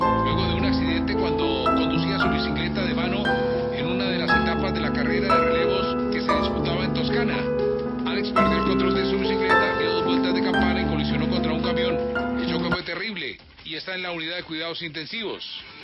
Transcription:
0.01 A1 C5 A5 C6
0.32 E2
0.60 C4
0.87 E4
1.14 A4
1.42 E4
1.66 C4 E5 E6
1.96 E3
2.20 D2 F5 D6 F6
2.50 D3
2.77 B3
3.03 F4
3.25 B4 G5 G6
3.54 F4
3.80 B3
4.05 F3
4.28 D2 G#5 E6 G#6
4.57 D3
4.84 B3
5.08 G#4
5.30 B4 E5 B5 E6
5.58 G#4
5.82 B3
6.07 G#3
6.29 D2 D5 B5 D6
6.58 D3
6.84 B3
7.09 G#4
7.33 B4
7.59 G#4
7.86 B3
8.13 G#3
8.36 C2 E5 C6 E6
8.67 C3
8.95 C4
9.24 A4
9.50 C5 A5 E6 A6
9.79 A4
10.06 C4
10.30 A3
10.54 D2 G5 G6
10.84 D3
11.10 B3
11.36 F4
11.64 B4
11.90 F4
12.15 B3 F5 F6
12.47 F3
12.72 E2 F5 C6 F6

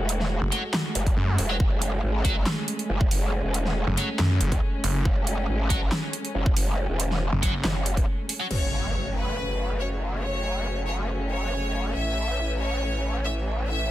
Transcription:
Already playing: G#3 A3 F#4
0.00 E1
0.09 closed hi-hat
0.20 snare
0.42 F#1
0.52 F#4 C#5 F#5, closed hi-hat
0.74 snare, clap
0.95 F#1, closed hi-hat
1.06 kick, closed hi-hat
1.17 F#2
1.38 E1, open hi-hat
1.49 F#4 C#5 F#5
1.60 F#1 C#4, kick
1.82 closed hi-hat
2.03 G#1
2.25 F#4 C#5 F#5, kick, closed hi-hat
2.46 snare, clap
2.68 closed hi-hat
2.79 closed hi-hat
2.89 F#1
3.01 kick
3.11 F#1, open hi-hat
3.44 E1
3.54 closed hi-hat
3.66 snare
3.87 F#1
3.97 F#4 C#5 F#5, closed hi-hat
4.19 F#2, snare, clap
4.41 F#1, closed hi-hat
4.52 C#2, kick, closed hi-hat
4.84 F#1, open hi-hat
5.05 F#1, kick
5.27 closed hi-hat
5.49 G#1
5.70 F#4 C#5 F#5, kick, closed hi-hat
5.92 snare, clap
6.13 closed hi-hat
6.25 closed hi-hat
6.35 F#1
6.46 kick
6.56 F#1, open hi-hat
6.89 E1
7.00 closed hi-hat
7.11 snare
7.32 F#1
7.42 F#1 F#4 C#5 F#5, kick, closed hi-hat
7.64 F#1, snare, clap
7.86 closed hi-hat
7.97 kick, closed hi-hat
8.29 open hi-hat
8.40 F#4 C#5 F#5
8.51 F#1 F#3 A3 C#4 C#5, crash, impact
9.15 B4
9.80 C#5
10.23 C#5
10.88 C#5
11.31 C#5
11.96 A1 E3 E5
12.61 C#5
13.26 E5
13.69 E5

